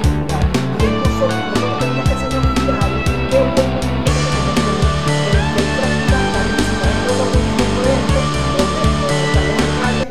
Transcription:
<<
  \new Staff \with { instrumentName = "Lead electric guitar" } { \time 4/4 \key d \mixolydian \tempo 4 = 119 r4. d''4 fis''8 d''8 e''8~ | e''2. r4 | d''2 b''8 a''4. | g''2 r2 |
d''2 b''4 r8 a''8 | }
  \new Staff \with { instrumentName = "Clean electric guitar" } { \time 4/4 \key d \mixolydian d8 d8 a8 d8 a8 fis'8 d'8 d8 | c8 e8 g8 e8 g8 e'8 b8 e8 | d8 a8 d8 a8 d'8 a8 d8 d'8 | g8 a8 g8 a8 d'8 a8 g8 d'8 |
d8 a8 d8 a8 d'8 a8 d8 d'8 | }
  \new Staff \with { instrumentName = "Overdriven electric guitar" } { \time 4/4 \key d \mixolydian d8 fis8 fis8 d'8 a8 d'8 fis'8 a8 | c8 g8 g8 e'8 b8 e'8 g'8 b8 | d8 fis8 fis8 a8 d'8 a8 d'8 fis'8 | g8 a8 g8 a8 d'8 a8 d'8 g'8 |
d8 fis8 fis8 a8 d'8 a8 d'8 fis'8 | }
  \new Staff \with { instrumentName = "Overdriven electric guitar" } { \clef bass \time 4/4 \key d \mixolydian r1 | r1 | <d a d'>4. <d a d'>4. <d a d'>4 | <g, d g>4. <g, d g>4. <g, d g>4 |
<d a d'>4. <d a d'>4. <d a d'>4 | }
  \new Staff \with { instrumentName = "Fingered electric bass" } { \clef bass \time 4/4 \key d \mixolydian d,8 d,8 c8 a,8 a,4 a,8 c8 | c,8 c,8 c,8 c,8 c,8 c,8 c,8 c,8 | d,8 c,8 d,8 d,8 d8 d,8 d,8 d,8 | g,,8 e,,8 g,,8 g,,8 g,8 g,,8 g,,8 c,8 |
d,8 c,8 d,8 d,8 d8 d,8 d,8 d,8 | }
  \new DrumStaff \with { instrumentName = "Drums" } \drummode { \time 4/4 <hho bd>8 hho16 bd16 <hho sn>8 <hho bd>8 <hho bd>8 hho8 <hho sn>8 hho8 | <hho bd>8 hho16 bd16 <hho sn>8 <hho bd>8 <hho bd>8 hho8 <hho sn>8 hho8 | <cymc bd>8 cymc8 <cymc sn>8 <cymc bd>8 cymc8 <cymc bd>8 <cymc sn>8 cymc8 | <cymc bd>8 cymc16 sn16 <cymc sn>8 <cymc bd>8 cymc8 <cymc bd>8 <cymc sn>8 cymc8 |
<cymc bd>8 cymc8 <cymc sn>8 <cymc bd>8 cymc8 <cymc bd>8 <cymc sn>8 cymc8 | }
>>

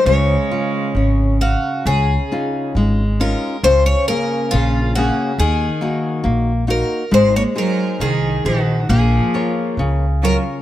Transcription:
<<
  \new Staff \with { instrumentName = "Twelve-string acoustic guitar" } { \time 2/4 \key des \major \tempo 4 = 68 des''4. ges'8 | aes'4 r8 bes'8 | c''16 des''16 bes'8 f'8 ges'8 | aes'4 r8 bes'8 |
c''16 des''16 bes'8 aes'8 ges'8 | aes'4 r8 bes'8 | }
  \new Staff \with { instrumentName = "Nylon-string guitar" } { \time 2/4 \key des \major des8 f'8 des'8 f''8 | des8 <des' ees' f'>8 aes8 <des' ees' f'>8 | des8 <bes des' aes'>8 des8 <bes des' aes'>8 | ees8 <bes ees' ges'>8 bes8 <bes ees' ges'>8 |
aes8 <ees' aes' c''>8 ees8 <ees' aes' c''>8 | bes8 <f' bes' des''>8 des8 <f' bes' des''>8 | }
  \new Staff \with { instrumentName = "Cello" } { \clef bass \time 2/4 \key des \major aes4. r8 | r2 | r2 | r2 |
aes16 bes16 ges8 ees8 ees8 | f4 r8 ges8 | }
  \new Staff \with { instrumentName = "Upright bass" } { \clef bass \time 2/4 \key des \major des,8 r8 aes,,4 | des,8 r8 aes,,4 | des,8 r8 bes,,4 | ees,8 r8 bes,,4 |
aes,,8 r8 c,8 bes,,8 | bes,,8 r8 des,4 | }
>>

